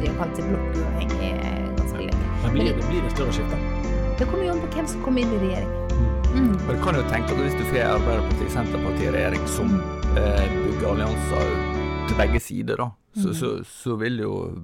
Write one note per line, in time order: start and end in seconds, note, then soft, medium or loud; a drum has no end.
0.00 0.41 C4 medium
0.00 2.08 G4 medium
0.00 2.08 E5 medium
0.00 6.20 C6 medium
0.05 1.74 C2 medium
0.05 0.74 C3 medium
0.05 0.73 E3 medium
0.05 0.74 G3 medium
0.05 0.32 G3 medium
0.05 0.32 C4 medium
0.05 0.75 E4 medium
0.05 0.32 E4 medium
0.05 kick loud
0.05 closed hi-hat medium
0.40 0.66 G3 medium
0.40 0.78 B3 medium
0.40 0.67 C4 medium
0.40 0.67 E4 medium
0.40 closed hi-hat soft
0.74 1.09 E3 medium
0.74 1.00 G3 medium
0.74 1.09 G3 medium
0.74 1.12 A3 medium
0.74 1.01 C4 medium
0.74 1.08 C4 medium
0.74 1.01 E4 medium
0.74 1.08 E4 medium
0.74 closed hi-hat medium
1.09 1.78 C3 soft
1.09 1.78 E3 soft
1.09 1.35 G3 medium
1.09 1.78 G3 soft
1.09 1.87 G3 medium
1.09 1.78 C4 medium
1.09 1.35 C4 medium
1.09 1.77 E4 medium
1.09 1.35 E4 medium
1.09 cross-stick loud
1.09 closed hi-hat medium
1.43 1.70 G3 medium
1.43 1.70 C4 medium
1.43 1.70 E4 medium
1.43 closed hi-hat soft
1.77 2.10 F#1 medium
1.77 2.03 G3 medium
1.77 2.13 G3 soft
1.77 2.04 C4 medium
1.77 2.12 C4 soft
1.77 2.04 E4 medium
1.77 2.12 E4 soft
1.77 kick medium
1.77 closed hi-hat medium
2.12 3.80 F1 medium
2.12 2.81 F2 medium
2.12 2.81 C3 medium
2.12 2.38 F3 medium
2.12 2.79 F3 medium
2.12 2.38 A3 medium
2.12 2.49 A3 medium
2.12 2.81 A3 medium
2.12 2.38 C4 medium
2.12 2.81 C4 medium
2.12 2.82 F4 medium
2.12 12.38 A4 medium
2.12 6.21 A5 medium
2.12 kick loud
2.12 closed hi-hat medium
2.46 2.72 F3 medium
2.46 2.72 A3 medium
2.46 2.72 C4 medium
2.46 2.84 D4 medium
2.46 closed hi-hat soft
2.80 3.06 F3 medium
2.80 3.15 F3 soft
2.80 3.06 A3 medium
2.80 3.15 A3 soft
2.80 3.07 C4 medium
2.80 3.14 C4 medium
2.80 3.16 E4 medium
2.80 closed hi-hat medium
3.14 3.85 F2 soft
3.14 3.85 C3 medium
3.14 3.41 F3 medium
3.14 3.84 F3 medium
3.14 3.41 A3 medium
3.14 3.84 A3 medium
3.14 3.41 C4 medium
3.14 3.83 C4 medium
3.14 3.86 D4 medium
3.14 3.82 F4 medium
3.14 cross-stick loud
3.14 closed hi-hat medium
3.49 3.76 F3 medium
3.49 3.76 A3 medium
3.49 3.76 C4 medium
3.49 closed hi-hat soft
3.83 4.17 G1 medium
3.83 4.10 F3 medium
3.83 4.17 F3 soft
3.83 4.10 A3 medium
3.83 4.18 A3 soft
3.83 4.18 C4 soft
3.83 4.10 C4 medium
3.83 4.20 C4 medium
3.83 4.18 F4 soft
3.83 closed hi-hat medium
4.18 5.86 F1 medium
4.18 4.87 F2 medium
4.18 4.87 C3 medium
4.18 4.44 F3 medium
4.18 4.86 F3 medium
4.18 5.56 A3 medium
4.18 4.87 A3 medium
4.18 4.45 A3 medium
4.18 4.87 C4 medium
4.18 4.45 C4 medium
4.18 4.87 F4 medium
4.18 kick loud
4.18 closed hi-hat medium
4.53 4.79 F3 medium
4.53 4.79 A3 medium
4.53 4.79 C4 medium
4.53 closed hi-hat soft
4.87 5.21 F3 soft
4.87 5.14 F3 medium
4.87 5.20 A3 medium
4.87 5.14 A3 medium
4.87 5.20 C4 medium
4.87 5.14 C4 medium
4.87 5.20 F4 medium
4.87 closed hi-hat medium
5.21 5.91 F2 medium
5.21 5.90 C3 medium
5.21 5.90 F3 medium
5.21 5.48 F3 medium
5.21 5.90 A3 medium
5.21 5.48 A3 medium
5.21 5.89 C4 medium
5.21 5.48 C4 medium
5.21 5.88 F4 medium
5.21 cross-stick loud
5.21 closed hi-hat medium
5.55 5.82 F3 medium
5.55 5.82 A3 medium
5.55 5.82 C4 medium
5.55 closed hi-hat soft
5.90 6.22 C2 medium
5.90 6.16 F3 medium
5.90 6.24 F3 soft
5.90 6.16 A3 medium
5.90 6.23 A3 soft
5.90 6.25 C4 soft
5.90 6.16 C4 medium
5.90 6.24 F4 medium
5.90 kick medium
5.90 closed hi-hat medium
6.23 7.92 D2 medium
6.23 6.92 D3 medium
6.23 6.50 F#3 medium
6.23 6.50 A3 medium
6.23 6.92 A3 medium
6.23 6.57 A3 medium
6.23 6.50 D4 medium
6.23 6.94 D4 medium
6.23 6.94 F#4 medium
6.23 12.38 F#5 medium
6.23 12.38 D6 medium
6.23 kick loud
6.23 closed hi-hat medium
6.58 6.84 F#3 medium
6.58 6.84 A3 medium
6.58 6.85 D4 medium
6.58 6.97 D4 medium
6.58 closed hi-hat soft
6.93 7.27 D3 medium
6.93 7.19 F#3 medium
6.93 7.27 A3 medium
6.93 7.19 A3 medium
6.93 7.19 D4 medium
6.93 7.27 D4 medium
6.93 7.30 E4 medium
6.93 7.26 F#4 medium
6.93 closed hi-hat medium
7.27 8.31 D3 soft
7.27 7.54 F#3 medium
7.27 7.97 A3 medium
7.27 7.54 A3 medium
7.27 7.97 D4 medium
7.27 7.54 D4 medium
7.27 7.96 F#4 medium
7.27 8.00 F#4 loud
7.27 cross-stick loud
7.27 closed hi-hat medium
7.61 7.88 F#3 medium
7.61 7.88 A3 medium
7.61 7.88 D4 medium
7.61 closed hi-hat soft
7.96 8.29 C2 medium
7.96 8.22 F#3 medium
7.96 8.22 A3 medium
7.96 8.30 A3 soft
7.96 8.22 D4 medium
7.96 8.31 D4 soft
7.96 8.33 E4 medium
7.96 8.31 F#4 soft
7.96 closed hi-hat medium
8.31 9.99 D2 medium
8.31 8.99 D3 medium
8.31 8.57 F#3 medium
8.31 9.00 A3 medium
8.31 8.57 A3 medium
8.31 9.68 D4 medium
8.31 8.57 D4 medium
8.31 9.01 D4 medium
8.31 9.01 F#4 medium
8.31 kick loud
8.31 closed hi-hat medium
8.66 8.91 F#3 medium
8.66 8.92 A3 medium
8.66 8.92 D4 medium
8.66 cross-stick soft
8.66 closed hi-hat soft
9.00 9.34 D3 medium
9.00 9.26 F#3 medium
9.00 9.26 A3 medium
9.00 9.34 A3 medium
9.00 9.33 D4 medium
9.00 9.26 D4 medium
9.00 9.33 F#4 medium
9.00 closed hi-hat medium
9.34 10.37 D3 medium
9.34 9.60 F#3 medium
9.34 9.60 A3 medium
9.34 10.03 A3 medium
9.34 10.04 D4 medium
9.34 9.60 D4 medium
9.34 10.02 F#4 medium
9.34 cross-stick loud
9.34 closed hi-hat medium
9.68 9.94 F#3 medium
9.68 9.94 A3 medium
9.68 9.94 D4 medium
9.68 closed hi-hat soft
10.02 10.35 C2 medium
10.02 10.28 F#3 medium
10.02 10.28 A3 medium
10.02 10.36 A3 soft
10.02 10.28 D4 medium
10.02 10.36 D4 medium
10.02 10.37 F#4 medium
10.02 kick medium
10.02 closed hi-hat medium
10.36 12.05 D2 loud
10.36 11.05 D3 medium
10.36 10.62 F#3 medium
10.36 10.63 A3 medium
10.36 11.04 A3 medium
10.36 10.63 D4 medium
10.36 11.06 D4 medium
10.36 11.06 F#4 medium
10.36 10.70 F#4 loud
10.36 kick loud
10.36 closed hi-hat medium
10.71 10.97 F#3 medium
10.71 10.97 A3 medium
10.71 10.97 D4 medium
10.71 cross-stick soft
10.71 closed hi-hat soft
10.75 11.10 D4 medium
11.04 11.39 D3 medium
11.04 11.31 F#3 medium
11.04 11.31 A3 medium
11.04 11.39 A3 medium
11.04 11.31 D4 medium
11.04 11.39 D4 medium
11.04 11.38 F#4 medium
11.04 11.77 F#4 loud
11.04 closed hi-hat medium
11.39 12.38 D3 medium
11.39 11.66 F#3 medium
11.39 11.66 A3 medium
11.39 12.09 A3 medium
11.39 11.66 D4 medium
11.39 12.09 D4 medium
11.39 12.08 F#4 medium
11.39 cross-stick loud
11.39 closed hi-hat medium
11.74 12.00 F#3 medium
11.74 12.00 A3 medium
11.74 12.00 D4 medium
11.74 12.38 E4 loud
11.74 closed hi-hat soft
12.08 12.38 C2 medium
12.08 12.34 F#3 medium
12.08 12.34 A3 medium
12.08 12.38 A3 soft
12.08 12.34 D4 medium
12.08 12.38 D4 soft
12.08 12.38 F#4 soft
12.08 closed hi-hat medium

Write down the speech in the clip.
de har kalt seg blokkuavhengig eh, ganske lenge. Men blir, Men det, blir det større skifte? Det kommer jo an på hvem som kommer inn i regjering. Men du kan jo tenke at hvis du får Arbeiderpartiet, Senterparti-regjering som eh, bygger allianser til begge sider, da, så, så, så vil jo